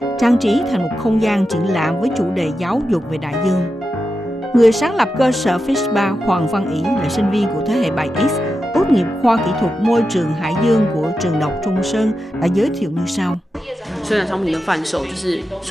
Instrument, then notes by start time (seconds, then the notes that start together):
upright piano
0.00 G#3 B3 C#4 B4 C#5 F5
0.18 F#4 A#4 C#5
0.30 F#2
0.47 F5
0.60 F#3 A#3 C#4 A#4 C#5 F#5
0.79 F5
0.91 D#2
1.21 F#3 A#3 D#4 F#4 A#4 C#5
1.38 A#4
1.50 G#2 F#3 G#3 D#4 F#4 G#4 C5
1.69 D#5
1.82 C#3 G#3 B3 C#4 B4 C#5 F5
2.10 F#2 A#4 C#5 F#5
2.41 B1 B2
2.71 A#1 A#2
3.02 B1 B2
3.31 C#2 C#3 G#4 D#5
3.51 F4 C#5
3.61 F3 G#3 C#4
3.81 G#4 F5
3.93 G#1 G#2
4.24 F3 G#3 C#4
4.42 C5 F#5
4.54 G#1 G#2
4.73 G#4 F5
4.85 F#3 G#3 D#4
5.04 F#4 D#5
5.14 D#2 D#3
5.33 D#4 C5
5.44 C2 C3
5.74 C#3 F4 G#4 D#5
5.94 F4 C#5
6.05 A#2 C#4
6.21 G#4 F5
6.34 G#2 C4
6.65 F#2 A#3
6.84 C#5 G#5
6.95 F1 F2
7.14 A#4 F#5
7.23 F1 F2
7.43 G#4 F5
7.56 F3 G#3 C#4
7.74 F4 C#5
7.85 F1 F2
8.15 G#1 G#2 G#4 D#5
8.32 F4 C#5
8.45 F3 B3 C#4
8.62 A#4 F5
8.74 F#1 F#2
9.05 F#3 A#3 C#4
9.24 A#4 F#5
9.37 D#2 D#3 D#5 A#5
9.54 A#4 F#5
9.67 F#3 A#3 D#4
9.85 D5 G#5
9.95 A#1 A#2
10.25 F3 A#3 D4
10.44 D5 A#5
10.55 D#2 D#3 G4 D#5
10.73 G4 C#5
10.86 G3 A#3 D#4
11.03 G#4 F5
11.17 G#1 G#2 F#4 D#5
11.33 A#4 F#5
11.46 F#3 G#3 C4 G#4 F5
11.62 F#4 D#5
11.76 C#2 C#3 F#4 C#5
12.05 F#3 A#3 C#4
12.34 C#2 C#3
12.66 F3 G#3 C#4
12.96 F#2
13.27 F#3 A#3 C#4 C#5 C#6